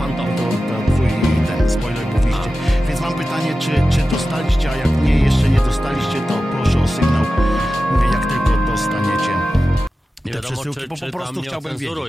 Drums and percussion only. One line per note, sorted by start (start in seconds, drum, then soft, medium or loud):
0.37 closed hi-hat medium
0.51 closed hi-hat medium
1.09 closed hi-hat medium
1.22 snare medium
1.22 closed hi-hat medium
1.45 closed hi-hat soft
1.60 kick loud
1.81 closed hi-hat medium
1.96 closed hi-hat medium
2.17 kick loud
2.54 closed hi-hat medium
2.68 kick loud
2.68 closed hi-hat medium
3.26 closed hi-hat soft
3.40 closed hi-hat medium
3.62 closed hi-hat soft
3.98 kick medium
3.98 closed hi-hat medium
4.12 snare medium
4.12 closed hi-hat medium
4.35 closed hi-hat medium
4.49 kick loud
4.71 closed hi-hat medium
4.85 closed hi-hat medium
5.07 kick loud
5.42 closed hi-hat medium
5.57 kick loud
5.57 closed hi-hat medium
6.15 closed hi-hat medium
6.30 closed hi-hat medium
6.87 closed hi-hat medium
7.01 snare medium
7.01 closed hi-hat medium
7.23 closed hi-hat soft
7.38 kick loud
7.60 closed hi-hat medium
7.73 closed hi-hat medium
7.96 kick loud
8.31 closed hi-hat medium
8.46 kick loud
8.46 closed hi-hat medium
9.04 closed hi-hat soft
9.18 closed hi-hat medium
9.76 kick medium
9.76 closed hi-hat medium